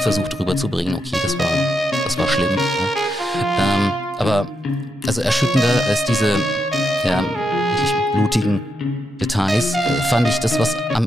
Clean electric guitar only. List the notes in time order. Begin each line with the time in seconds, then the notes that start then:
0.08 D#3
0.48 C#3
0.87 C3
1.27 F3
1.53 C#3
1.92 C3
2.18 D#3
2.57 C#3
3.34 F3
3.61 C3
4.24 D#3
4.65 C#3
5.04 C3
5.43 F3
5.69 C#3
6.08 C3
6.34 D#3
6.74 C#3
7.13 C3
7.52 F3
7.78 C#3
8.17 C3
8.42 D#3
8.81 C#3
9.21 C3
9.60 F3
9.86 C#3
10.25 C3
10.51 D#3
10.90 C#3